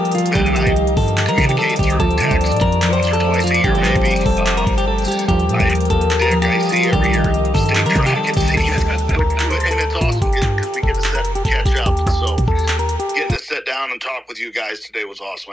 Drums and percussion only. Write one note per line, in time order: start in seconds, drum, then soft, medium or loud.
0.05 closed hi-hat medium
0.12 closed hi-hat medium
0.15 closed hi-hat medium
0.18 closed hi-hat medium
0.26 closed hi-hat medium
0.35 kick loud
0.35 closed hi-hat medium
0.46 closed hi-hat medium
0.56 closed hi-hat medium
0.67 kick loud
0.67 closed hi-hat medium
0.76 closed hi-hat medium
0.87 closed hi-hat medium
0.97 kick loud
0.97 open hi-hat medium
1.08 closed hi-hat medium
1.17 clap loud
1.17 closed hi-hat medium
1.28 closed hi-hat medium
1.38 kick loud
1.38 closed hi-hat medium
1.49 closed hi-hat medium
1.70 closed hi-hat medium
1.76 kick loud
1.76 closed hi-hat medium
1.79 closed hi-hat medium
1.83 closed hi-hat medium
1.90 closed hi-hat medium
2.00 kick loud
2.00 closed hi-hat medium
2.11 closed hi-hat medium
2.20 closed hi-hat medium
2.31 kick loud
2.31 closed hi-hat medium
2.41 closed hi-hat medium
2.46 closed hi-hat medium
2.52 closed hi-hat medium
2.56 closed hi-hat medium
2.61 kick loud
2.61 closed hi-hat medium
2.72 closed hi-hat medium
2.82 clap loud
2.82 closed hi-hat medium
2.93 closed hi-hat medium
3.03 closed hi-hat medium
3.13 closed hi-hat medium
3.34 closed hi-hat medium
3.40 closed hi-hat medium
3.44 closed hi-hat medium
3.47 closed hi-hat medium
3.54 closed hi-hat medium
3.64 kick loud
3.64 closed hi-hat medium
3.75 closed hi-hat medium
3.85 clap medium
3.85 closed hi-hat medium
3.96 kick loud
3.96 closed hi-hat medium
4.05 closed hi-hat medium
4.11 closed hi-hat medium
4.16 closed hi-hat medium
4.21 closed hi-hat medium
4.26 kick medium
4.26 open hi-hat medium
4.37 closed hi-hat medium
4.46 clap loud
4.46 closed hi-hat medium
4.57 closed hi-hat medium
4.67 kick loud
4.67 closed hi-hat medium
4.78 closed hi-hat medium
4.98 closed hi-hat medium
5.05 closed hi-hat medium
5.08 closed hi-hat medium
5.12 closed hi-hat medium
5.19 closed hi-hat medium
5.29 kick loud
5.29 closed hi-hat medium
5.39 closed hi-hat medium
5.49 closed hi-hat medium
5.60 kick loud
5.60 closed hi-hat medium
5.70 closed hi-hat medium
5.75 closed hi-hat medium
5.81 closed hi-hat medium
5.85 closed hi-hat medium
5.90 kick loud
5.90 closed hi-hat medium
6.01 closed hi-hat medium
6.11 clap loud
6.11 closed hi-hat medium
6.22 closed hi-hat medium
6.31 closed hi-hat medium
6.42 closed hi-hat medium
6.63 closed hi-hat medium
6.69 closed hi-hat medium
6.72 closed hi-hat medium
6.76 closed hi-hat medium
6.83 closed hi-hat medium
6.93 kick loud
6.93 closed hi-hat medium
7.04 closed hi-hat medium
7.14 closed hi-hat medium
7.24 kick loud
7.24 closed hi-hat medium
7.34 closed hi-hat medium
7.45 closed hi-hat medium
7.54 kick medium
7.54 open hi-hat medium
7.66 closed hi-hat medium
7.75 clap loud
7.75 closed hi-hat medium
7.86 closed hi-hat medium
7.96 kick loud
7.96 closed hi-hat medium
8.06 closed hi-hat medium
8.27 closed hi-hat medium
8.34 kick loud
8.34 closed hi-hat medium
8.37 closed hi-hat medium
8.40 closed hi-hat medium
8.48 closed hi-hat medium
8.57 kick loud
8.57 closed hi-hat medium
8.57 crash loud
8.68 closed hi-hat medium
8.78 kick medium
8.78 closed hi-hat medium
8.98 closed hi-hat medium
9.09 kick loud
9.09 closed hi-hat medium
9.19 kick loud
9.30 closed hi-hat medium
9.39 clap loud
9.39 closed hi-hat medium
9.51 closed hi-hat medium
9.60 closed hi-hat medium
9.71 closed hi-hat medium
9.81 closed hi-hat medium
10.01 kick loud
10.01 closed hi-hat medium
10.12 closed hi-hat medium
10.22 kick loud
10.22 closed hi-hat medium
10.33 closed hi-hat medium
10.42 kick medium
10.42 clap medium
10.42 closed hi-hat medium
10.63 closed hi-hat medium
10.74 closed hi-hat medium
10.83 kick medium
10.95 closed hi-hat medium
11.04 clap loud
11.04 closed hi-hat medium
11.15 closed hi-hat medium
11.25 closed hi-hat medium
11.35 closed hi-hat medium
11.45 kick medium
11.45 closed hi-hat medium
11.66 kick medium
11.66 closed hi-hat medium
11.76 closed hi-hat medium
11.86 kick loud
11.86 closed hi-hat medium
11.97 closed hi-hat medium
12.07 kick medium
12.07 closed hi-hat medium
12.27 closed hi-hat medium
12.38 kick loud
12.38 closed hi-hat medium
12.48 kick medium
12.59 closed hi-hat medium
12.68 clap loud
12.68 closed hi-hat medium
12.79 closed hi-hat medium
12.89 closed hi-hat medium
13.00 closed hi-hat medium
13.09 closed hi-hat medium
13.30 kick loud
13.30 closed hi-hat medium